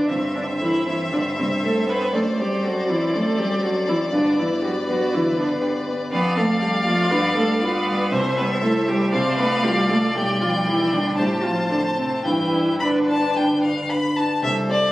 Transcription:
0.00 0.10 G2 soft
0.00 0.12 D3 soft
0.00 0.11 D4 medium
0.00 0.13 D4 soft
0.00 0.12 B4 soft
0.09 1.09 G2 soft
0.09 0.18 C3 soft
0.09 0.35 C4 medium
0.09 4.09 C5 soft
0.09 2.09 E5 soft
0.35 0.62 D3 soft
0.35 0.76 C4 soft
0.35 0.43 D4 medium
0.61 0.85 E3 soft
0.61 0.86 E4 medium
0.61 1.01 A4 soft
0.86 1.13 E3 medium
0.86 1.27 C4 soft
0.86 0.96 E4 medium
1.12 2.10 G2 soft
1.12 1.39 D3 medium
1.12 1.21 D4 medium
1.37 1.65 C3 soft
1.37 1.78 G3 soft
1.37 1.46 C4 medium
1.63 1.86 A3 medium
1.63 2.03 A4 soft
1.63 1.90 A4 medium
1.87 2.15 B3 medium
1.87 2.13 C4 soft
1.87 2.14 B4 medium
2.13 3.11 F#2 soft
2.13 2.41 A3 medium
2.13 2.23 A4 medium
2.13 6.08 D5 medium
2.39 2.65 G3 medium
2.39 2.79 C4 soft
2.39 2.65 G4 medium
2.63 2.91 F#3 medium
2.63 2.91 F#4 medium
2.63 3.04 A4 soft
2.88 3.16 E3 medium
2.88 3.28 C4 soft
2.88 3.16 E4 medium
3.13 4.10 F#2 soft
3.13 3.40 A3 medium
3.13 3.40 A4 medium
3.38 3.78 F#3 soft
3.38 3.63 G3 medium
3.38 3.63 G4 medium
3.64 3.90 F#3 medium
3.64 3.72 F#4 medium
3.64 4.03 A4 soft
3.88 4.13 E3 medium
3.88 4.13 C4 soft
3.88 3.97 E4 medium
4.12 5.10 G2 soft
4.12 4.38 D3 medium
4.12 4.41 D4 medium
4.12 6.09 B4 soft
4.38 4.46 E3 medium
4.38 4.78 B3 soft
4.38 4.63 E4 medium
4.62 4.70 F#3 medium
4.62 4.71 F#4 medium
4.62 5.03 G4 soft
4.87 4.96 F#3 medium
4.87 5.27 B3 soft
4.87 5.16 F#4 medium
5.12 5.52 D3 soft
5.12 5.40 E3 medium
5.12 5.38 E4 medium
5.37 5.63 D3 medium
5.37 5.77 B3 soft
5.37 5.46 D4 medium
5.62 6.02 G4 soft
5.87 6.12 B3 soft
6.12 7.08 F2 medium
6.12 6.39 B3 medium
6.12 6.38 B4 medium
6.12 8.08 D5 medium
6.12 8.08 F5 medium
6.37 6.76 A3 soft
6.37 6.63 A3 medium
6.37 6.63 A4 medium
6.61 6.85 G3 medium
6.61 6.86 G4 medium
6.61 7.01 A4 medium
6.86 7.10 F3 medium
6.86 7.11 A3 soft
6.86 7.12 F4 medium
7.10 8.09 G2 medium
7.10 7.38 B3 medium
7.10 7.35 B4 medium
7.36 7.76 G3 soft
7.36 7.63 A3 medium
7.36 7.60 A4 medium
7.61 8.13 B3 medium
7.61 8.02 F4 soft
7.61 8.14 B4 medium
7.87 8.12 G3 soft
8.11 9.10 C2 medium
8.11 8.39 C4 medium
8.11 9.09 C5 medium
8.11 8.37 C5 medium
8.11 9.09 E5 medium
8.37 8.78 G3 soft
8.37 8.61 B3 medium
8.37 8.45 B4 medium
8.62 8.70 A3 medium
8.62 9.03 E4 soft
8.62 8.89 A4 medium
8.88 9.12 G3 medium
8.88 9.13 G3 medium
8.88 9.14 G4 medium
9.12 10.13 C2 medium
9.12 9.40 C4 medium
9.12 9.37 C5 medium
9.12 11.14 D5 medium
9.12 10.12 F5 medium
9.38 9.80 A3 medium
9.38 9.65 B3 medium
9.38 9.65 B4 loud
9.63 9.90 G3 medium
9.63 10.05 F4 medium
9.63 9.91 G4 medium
9.89 10.15 A3 medium
9.89 10.18 A4 medium
10.14 11.14 B1 medium
10.14 10.42 G3 medium
10.14 10.40 G4 medium
10.14 11.14 G5 medium
10.40 10.69 F3 medium
10.40 10.82 G3 soft
10.40 10.49 F4 medium
10.67 10.94 E3 medium
10.67 10.95 E4 medium
10.67 11.08 G4 medium
10.92 11.18 D3 medium
10.92 11.18 G3 soft
10.92 11.20 D4 medium
11.18 12.22 A2 medium
11.18 11.26 G3 medium
11.18 11.45 G4 medium
11.18 12.21 C5 medium
11.18 12.21 A5 medium
11.43 11.70 F3 medium
11.43 11.86 C4 soft
11.43 11.70 F4 medium
11.70 11.79 D3 medium
11.70 11.78 D4 medium
11.70 12.14 A4 soft
11.97 12.25 C3 soft
11.97 12.24 C4 medium
11.97 12.25 C4 soft
12.25 13.33 G2 soft
12.25 12.81 E3 medium
12.25 12.83 E4 medium
12.25 14.18 B4 soft
12.25 12.72 G5 soft
12.53 12.97 D4 soft
12.80 13.88 D3 soft
12.80 13.90 D4 medium
12.80 13.25 B4 soft
12.80 12.88 B5 medium
13.09 13.52 D4 soft
13.09 13.38 A5 soft
13.36 13.79 D3 soft
13.36 13.63 G5 medium
13.63 14.06 D4 soft
13.63 13.91 F5 soft
13.89 14.32 B4 soft
13.89 14.18 B5 soft
14.16 14.43 D4 soft
14.16 14.43 A5 soft
14.42 14.68 C2 soft
14.42 14.92 G3 soft
14.42 14.92 A4 medium
14.42 14.91 C5 soft
14.42 14.51 E5 medium
14.69 14.92 C4 soft
14.69 14.92 G4 soft
14.69 14.92 C5 soft
14.69 14.92 D5 medium

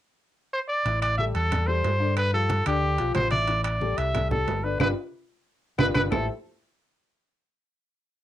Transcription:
0.53 0.60 C5 loud
0.68 0.99 D5 loud
0.85 1.31 A1 medium
0.85 1.12 E3 medium
0.85 1.12 E4 medium
0.85 1.13 E5 medium
0.85 high conga soft
0.85 high timbale medium
1.02 1.17 D5 loud
1.02 high conga soft
1.02 high timbale medium
1.02 claves medium
1.17 1.45 G3 medium
1.17 1.45 G4 medium
1.17 1.46 A4 medium
1.17 1.25 E5 medium
1.17 high conga medium
1.17 low timbale medium
1.35 1.81 E2 medium
1.35 1.69 A4 loud
1.35 high conga soft
1.35 high timbale medium
1.51 1.65 G3 medium
1.51 1.65 G4 medium
1.51 1.65 A4 medium
1.51 high conga soft
1.51 low conga medium
1.51 high timbale medium
1.51 claves medium
1.67 1.95 G3 medium
1.67 1.95 G4 medium
1.67 1.95 A4 medium
1.67 2.16 C5 medium
1.67 high conga soft
1.84 2.61 G2 medium
1.84 high conga soft
1.84 high timbale medium
1.84 low timbale medium
2.00 2.27 D3 medium
2.00 2.27 D4 medium
2.00 2.27 D5 medium
2.17 2.32 B4 loud
2.17 high conga soft
2.17 high timbale medium
2.17 claves medium
2.33 2.60 F3 medium
2.33 2.60 F4 medium
2.33 2.61 G4 medium
2.33 2.64 A4 medium
2.33 high conga soft
2.50 high conga medium
2.50 high timbale medium
2.50 low timbale medium
2.66 2.97 D2 medium
2.66 2.93 D3 medium
2.66 2.94 D4 medium
2.66 3.12 G4 loud
2.66 2.93 D5 medium
2.66 high conga soft
2.66 high timbale loud
2.66 claves medium
2.83 high conga soft
2.98 3.14 B1 medium
2.98 3.26 F3 medium
2.98 3.26 F4 medium
2.98 3.26 G4 medium
2.98 high conga soft
2.98 high timbale medium
3.15 3.92 A1 medium
3.15 3.31 C5 loud
3.15 high conga medium
3.15 high timbale medium
3.15 low timbale medium
3.15 claves medium
3.31 3.45 E3 medium
3.31 3.45 E4 medium
3.31 3.62 D5 loud
3.31 3.46 E5 medium
3.31 high conga medium
3.31 high timbale medium
3.48 3.75 E3 medium
3.48 3.75 E4 medium
3.48 3.76 E5 medium
3.48 high conga soft
3.48 high timbale medium
3.64 3.99 D5 medium
3.64 high conga soft
3.64 high timbale loud
3.64 claves medium
3.81 4.09 G3 medium
3.81 4.09 G4 medium
3.81 4.09 A4 medium
3.81 high conga medium
3.81 low timbale medium
3.97 4.44 C2 medium
3.97 4.30 E5 loud
3.97 high conga soft
3.97 high timbale medium
4.14 4.28 G3 medium
4.14 4.28 G4 medium
4.14 4.28 A4 medium
4.14 high conga soft
4.14 low conga medium
4.14 high timbale medium
4.14 claves medium
4.30 4.58 G3 medium
4.30 4.58 G4 medium
4.30 4.65 A4 medium
4.30 4.58 A4 medium
4.30 high conga soft
4.30 low conga medium
4.47 4.78 G1 medium
4.47 high conga soft
4.47 high timbale medium
4.47 low timbale medium
4.63 4.77 D3 medium
4.63 4.77 D4 medium
4.63 4.80 B4 medium
4.63 4.77 D5 medium
4.79 4.92 G1 loud
4.79 4.90 D4 medium
4.79 4.90 F4 medium
4.79 4.90 G4 medium
4.79 4.88 B4 loud
4.79 high conga medium
4.79 high timbale loud
4.79 claves loud
5.78 5.91 G1 loud
5.78 5.89 D4 loud
5.78 5.89 F4 loud
5.78 5.89 G4 loud
5.78 5.87 B4 loud
5.78 high conga loud
5.78 high timbale loud
5.78 claves medium
5.94 6.08 G1 loud
5.94 6.06 D4 medium
5.94 6.05 G4 medium
5.94 6.03 B4 medium
5.94 high conga loud
5.94 high timbale medium
5.94 claves loud
6.11 6.27 A1 medium
6.11 6.27 A3 medium
6.11 6.27 E4 medium
6.11 6.27 G4 medium
6.11 6.27 A4 medium
6.11 6.27 C5 medium
6.11 6.27 E5 loud
6.11 low conga medium
6.11 low timbale loud
6.11 claves loud

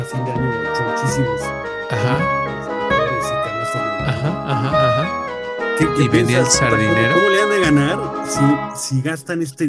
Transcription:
0.00 0.13 A#4 medium
0.00 0.13 A#5 medium
0.11 0.62 G3 medium
0.11 0.27 A#3 medium
0.11 0.28 D#4 medium
0.11 0.28 G4 medium
0.11 snare soft
0.25 snare soft
0.35 0.79 D#2 loud
0.35 1.12 A#4 loud
0.35 kick medium
0.40 1.13 A#5 medium
0.51 snare soft
0.63 0.84 G3 medium
0.63 0.78 A#3 medium
0.63 0.78 D#4 medium
0.63 0.79 G4 medium
0.63 snare soft
0.85 1.14 G3 medium
0.85 1.01 A#3 medium
0.85 1.01 D#4 medium
0.85 1.01 G4 loud
0.85 snare soft
0.99 snare soft
1.08 1.63 C#2 loud
1.08 1.41 B4 loud
1.08 1.41 B5 medium
1.08 kick medium
1.24 snare soft
1.39 1.94 G#3 medium
1.39 1.55 C#4 medium
1.39 1.55 E4 medium
1.39 1.55 G#4 medium
1.39 1.63 C#5 medium
1.39 1.63 C#6 medium
1.39 snare soft
1.63 1.82 G#1 loud
1.63 1.96 A#4 medium
1.63 2.00 A#5 medium
1.63 snare soft
1.80 snare soft
1.94 2.43 G#3 medium
1.94 2.10 C#4 medium
1.94 2.10 E4 medium
1.94 2.10 G#4 medium
1.94 2.18 B4 medium
1.94 snare soft
1.98 2.20 B5 medium
2.18 2.62 C#2 loud
2.18 2.48 C#5 loud
2.18 2.50 C#6 medium
2.18 kick medium
2.45 2.65 G#3 medium
2.45 2.59 C#4 medium
2.45 2.60 E4 medium
2.45 2.60 G#4 medium
2.45 2.68 A#4 medium
2.45 snare soft
2.49 2.69 A#5 medium
2.66 3.19 G#3 medium
2.66 2.81 C#4 medium
2.66 2.82 E4 medium
2.66 2.82 G#4 medium
2.66 2.90 B4 medium
2.66 2.90 B5 medium
2.66 snare soft
2.79 snare soft
2.90 3.45 C#2 loud
2.90 3.00 C#5 loud
2.90 3.01 C#6 medium
2.90 kick medium
2.99 3.08 D#5 loud
2.99 3.09 D#6 medium
3.06 3.24 C#5 loud
3.06 3.26 C#6 medium
3.06 snare soft
3.20 3.75 G#3 medium
3.20 3.36 C#4 medium
3.20 3.36 E4 medium
3.20 3.36 G#4 medium
3.20 3.45 D#5 loud
3.20 snare soft
3.24 3.48 D#6 medium
3.44 3.64 G#1 medium
3.44 4.49 E5 loud
3.44 4.50 E6 medium
3.44 snare soft
3.60 snare soft
3.76 4.24 G#3 medium
3.76 3.91 C#4 medium
3.76 3.91 E4 medium
3.76 3.91 G#4 medium
3.76 snare soft
4.00 4.43 C#2 loud
4.00 kick medium
4.25 4.48 G#3 medium
4.25 4.40 C#4 medium
4.25 4.41 E4 medium
4.25 4.41 G#4 medium
4.25 snare soft
4.49 4.77 G#3 loud
4.49 4.64 C#4 medium
4.49 4.64 E4 medium
4.49 4.64 G#4 loud
4.61 snare soft
4.72 5.26 E2 loud
4.72 5.04 D#5 loud
4.72 5.08 D#6 loud
4.72 kick medium
4.87 snare soft
5.01 5.56 G#3 medium
5.01 5.17 B3 medium
5.01 5.17 E4 medium
5.01 5.18 G#4 medium
5.01 5.20 C#5 medium
5.01 snare soft
5.06 5.22 C#6 medium
5.20 5.29 C#5 medium
5.20 5.32 C#6 medium
5.26 5.45 B1 loud
5.26 5.58 B4 medium
5.26 snare soft
5.31 5.60 B5 medium
5.42 snare soft
5.57 6.07 G#3 medium
5.57 5.72 B3 medium
5.57 5.72 E4 medium
5.57 5.73 G#4 medium
5.57 5.84 A#4 loud
5.57 snare soft
5.62 5.88 A#5 medium
5.81 6.25 E2 loud
5.81 6.09 G#4 loud
5.81 kick medium
5.87 6.11 G#5 medium
6.08 6.31 G#3 medium
6.08 6.23 B3 medium
6.08 6.23 E4 medium
6.08 6.23 G#4 medium
6.08 6.34 G#4 medium
6.08 snare soft
6.13 6.36 G#5 medium
6.32 6.58 G#3 medium
6.32 6.45 B3 medium
6.32 6.46 E4 medium
6.32 6.46 G#4 medium
6.32 6.56 B4 loud
6.32 6.58 B5 medium
6.32 snare soft
6.43 snare soft
6.54 7.08 C#2 loud
6.54 8.13 C#5 loud
6.54 8.14 C#6 loud
6.54 kick medium
6.69 snare soft
6.86 7.38 G#3 medium
6.86 7.00 C#4 medium
6.86 7.00 E4 medium
6.86 7.01 G#4 medium
6.86 snare soft
6.96 snare soft
7.08 7.27 G#1 loud
7.08 snare soft
7.25 snare soft
7.39 7.88 G#3 medium
7.39 7.54 C#4 medium
7.39 7.55 E4 medium
7.39 7.55 G#4 medium
7.39 snare soft
7.52 snare soft
7.63 8.06 C#2 loud
7.63 kick loud
7.78 snare soft
7.89 8.10 G#3 medium
7.89 8.04 C#4 medium
7.89 8.04 E4 medium
7.89 8.04 G#4 medium
7.89 snare soft
8.02 snare soft
8.11 8.33 G#3 loud
8.11 8.26 C#4 medium
8.11 8.26 E4 medium
8.11 8.27 G#4 loud
8.11 snare soft
8.25 snare soft
8.34 8.64 C#2 medium
8.34 8.63 G#3 medium
8.34 8.63 C#4 medium
8.34 8.63 E4 medium
8.34 8.64 E4 medium
8.34 8.63 G#4 medium
8.34 8.64 E5 loud
8.34 kick medium

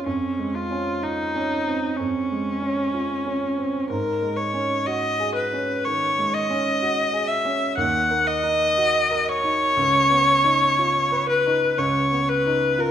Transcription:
0.06 1.95 F2 medium
0.06 0.57 C#4 medium
0.39 0.90 G#3 soft
0.55 1.04 F4 medium
0.71 1.22 C#4 soft
1.03 1.98 D#4 medium
1.03 1.54 F4 soft
1.35 1.87 C#4 soft
1.67 2.19 C4 soft
1.97 3.87 F2 soft
1.97 3.89 C#4 medium
2.32 2.82 G#3 soft
2.62 3.14 C#4 soft
2.94 3.45 F4 soft
3.27 3.77 C#4 soft
3.58 3.90 C4 soft
3.90 5.82 G#2 medium
3.90 4.38 A#4 medium
4.22 4.75 G#3 soft
4.36 4.88 C#5 medium
4.54 5.07 C#4 soft
4.86 5.40 F#4 soft
4.86 5.34 D#5 medium
5.20 5.73 G#4 medium
5.35 5.86 B4 medium
5.53 6.05 C#4 soft
5.85 6.38 D#3 soft
5.85 6.35 C#5 medium
6.19 6.69 G#3 soft
6.34 7.29 D#5 medium
6.50 7.00 C#4 medium
6.82 7.32 F#4 soft
7.13 7.64 G#4 soft
7.28 7.77 E5 medium
7.45 7.77 C#4 soft
7.77 9.73 D#2 medium
7.77 8.29 F#5 medium
8.11 8.65 A#3 soft
8.27 9.31 D#5 medium
8.43 8.98 D#4 medium
8.78 9.31 F#4 soft
9.11 9.64 A#4 medium
9.29 11.28 C#5 loud
9.44 9.77 D#4 soft
9.77 11.74 C#2 medium
10.10 10.64 B3 soft
10.44 10.98 D#4 medium
10.79 11.32 F4 medium
11.12 11.65 B4 medium
11.29 11.80 B4 medium
11.46 11.79 D#4 soft
11.78 12.91 C#2 medium
11.78 12.30 C#5 medium
12.11 12.66 B3 soft
12.29 12.82 B4 medium
12.46 12.91 D#4 soft
12.78 12.91 F4 medium
12.78 12.91 A#4 medium

